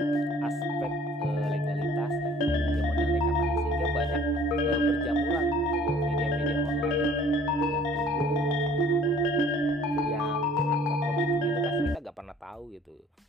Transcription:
0.00 0.59 D3 medium
0.00 0.62 D4 soft
0.00 1.79 D4 medium
0.15 0.24 F5 soft
0.31 0.39 F5 soft
0.46 0.55 F5 soft
0.62 0.71 D#4 soft
0.62 1.24 F4 soft
0.62 0.70 F5 soft
0.70 0.78 A5 soft
0.84 0.93 A5 soft
0.91 1.00 F5 soft
1.07 1.15 F5 soft
1.22 2.96 D3 medium
1.22 1.82 A4 soft
1.22 1.30 A5 soft
1.37 1.45 D#5 soft
1.52 1.60 D#5 soft
1.67 1.75 F5 soft
1.82 1.91 D#4 soft
1.82 2.41 F4 medium
1.82 1.90 F5 soft
1.89 1.97 D#5 soft
2.04 2.12 D#5 soft
2.10 2.19 F5 soft
2.25 2.33 D#5 soft
2.39 2.98 D4 medium
2.39 4.11 D4 medium
2.39 2.48 D5 medium
2.47 5.87 D2 medium
2.54 2.62 D#5 medium
2.68 2.76 D#5 medium
2.84 2.92 F5 medium
2.97 3.07 D#4 soft
2.97 3.56 F4 medium
2.97 3.06 F5 medium
3.21 3.28 A#5 medium
3.35 3.43 F5 medium
3.43 3.50 A5 medium
3.56 4.14 A4 medium
3.56 3.64 A5 medium
3.71 3.79 F5 medium
3.85 3.93 F5 medium
4.00 4.07 D5 soft
4.14 4.70 D4 medium
4.14 4.24 D#4 soft
4.14 4.22 D5 medium
4.36 4.44 F5 soft
4.51 4.58 A#4 medium
4.58 4.65 D5 medium
4.71 5.30 D4 medium
4.71 6.42 D4 medium
4.71 4.80 D5 medium
4.87 4.94 D#5 soft
5.01 5.09 D#5 medium
5.16 5.23 F5 medium
5.29 5.39 D#4 medium
5.29 5.88 F4 medium
5.29 5.38 F5 medium
5.52 5.59 A#5 medium
5.66 5.74 F5 soft
5.73 5.81 A5 medium
5.86 7.58 D3 medium
5.86 6.45 A4 medium
5.86 5.95 A5 medium
6.02 6.10 F5 medium
6.18 6.25 F5 medium
6.32 6.39 D5 medium
6.44 7.00 D4 medium
6.44 6.55 D#4 soft
6.44 6.53 D5 medium
6.68 6.75 F5 soft
6.83 6.90 A#4 medium
6.91 6.97 D5 medium
7.02 7.61 D4 medium
7.02 8.75 D4 medium
7.02 7.11 D5 medium
7.19 7.26 D#5 medium
7.33 7.40 D#5 medium
7.48 7.55 A#5 medium
7.61 8.20 A#4 medium
7.61 7.69 A#5 medium
7.85 7.92 F5 medium
7.99 8.06 A#5 soft
8.07 8.13 A5 medium
8.19 9.94 D3 medium
8.19 8.78 A4 medium
8.19 8.27 A5 medium
8.36 8.43 F5 medium
8.51 8.58 F5 medium
8.66 8.73 F5 medium
8.78 8.88 D#4 soft
8.78 9.38 F4 medium
8.78 8.87 F5 medium
9.03 9.09 D5 soft
9.18 9.24 F5 medium
9.25 9.31 D5 medium
9.37 9.97 D4 medium
9.37 11.14 D4 medium
9.37 9.46 D5 medium
9.54 9.61 D#5 medium
9.69 9.76 D#5 medium
9.84 9.90 A5 medium
9.96 10.06 D#4 soft
9.96 10.57 A4 medium
9.96 10.05 A5 medium
10.20 10.27 D6 medium
10.35 10.42 A5 medium
10.43 10.50 A#5 medium
10.57 11.95 D3 medium
10.57 11.17 A#4 medium
10.57 10.65 A#5 medium
10.72 10.80 A5 medium
10.86 10.94 A5 medium
11.02 11.10 F5 medium
11.17 11.27 D#4 soft
11.17 11.78 F4 medium
11.17 11.25 F5 medium
11.41 11.48 D5 medium
11.57 11.64 F5 soft
11.64 11.71 D5 medium
11.79 11.95 D4 soft
11.79 11.95 D4 medium
11.79 11.86 D5 soft
11.85 11.95 D2 medium

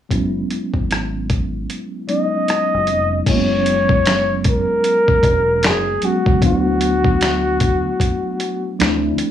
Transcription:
0.09 0.43 F#1 medium
0.09 2.03 F#3 medium
0.09 2.04 G#3 soft
0.09 2.04 B3 medium
0.09 2.05 C#4 soft
0.09 2.05 E4 medium
0.09 kick medium
0.09 closed hi-hat medium
0.51 closed hi-hat medium
0.74 1.65 G#1 medium
0.74 kick medium
0.91 cross-stick medium
0.91 closed hi-hat medium
1.30 kick medium
1.30 closed hi-hat medium
1.70 closed hi-hat medium
2.07 3.25 F#3 soft
2.07 3.26 G#3 soft
2.07 3.26 B3 soft
2.07 3.27 C#4 soft
2.07 3.27 D#4 medium
2.07 3.23 D#5 loud
2.07 closed hi-hat medium
2.48 cross-stick medium
2.48 closed hi-hat medium
2.74 2.90 F#1 medium
2.87 3.20 F1 medium
2.87 closed hi-hat medium
3.26 4.65 F#1 medium
3.26 5.98 F#3 medium
3.26 5.99 G#3 medium
3.26 3.35 A#3 soft
3.26 6.00 C#4 medium
3.26 6.00 E4 medium
3.26 4.42 C#5 loud
3.26 kick medium
3.26 closed hi-hat medium
3.26 crash medium
3.34 6.02 B3 medium
3.66 closed hi-hat medium
3.89 kick loud
4.06 finger snap medium
4.06 snare medium
4.06 closed hi-hat medium
4.44 kick loud
4.44 closed hi-hat medium
4.49 5.68 A#4 medium
4.84 closed hi-hat medium
5.08 kick medium
5.23 5.66 E1 medium
5.23 kick medium
5.23 closed hi-hat medium
5.63 5.96 F#1 medium
5.63 6.07 G#4 medium
5.63 finger snap medium
5.63 snare loud
5.63 closed hi-hat medium
6.02 6.39 F#3 soft
6.02 6.42 G#3 soft
6.02 6.41 B3 soft
6.02 6.43 C#4 soft
6.02 6.43 F#4 medium
6.02 closed hi-hat medium
6.26 6.39 C#2 medium
6.26 kick medium
6.41 7.81 D2 medium
6.41 8.74 F#3 medium
6.41 8.75 A3 medium
6.41 8.75 B3 medium
6.41 8.75 D4 soft
6.41 8.76 E4 medium
6.41 kick medium
6.41 closed hi-hat medium
6.45 8.76 F#4 medium
6.81 closed hi-hat medium
7.05 kick medium
7.21 finger snap medium
7.21 snare medium
7.21 closed hi-hat medium
7.60 kick loud
7.60 closed hi-hat medium
8.00 kick medium
8.00 closed hi-hat medium
8.40 closed hi-hat medium
8.79 9.11 D2 medium
8.79 9.30 F3 medium
8.79 9.30 A3 medium
8.79 9.30 C4 medium
8.79 9.30 D4 medium
8.79 9.30 E4 medium
8.79 finger snap medium
8.79 snare medium
8.79 closed hi-hat medium
9.18 closed hi-hat medium

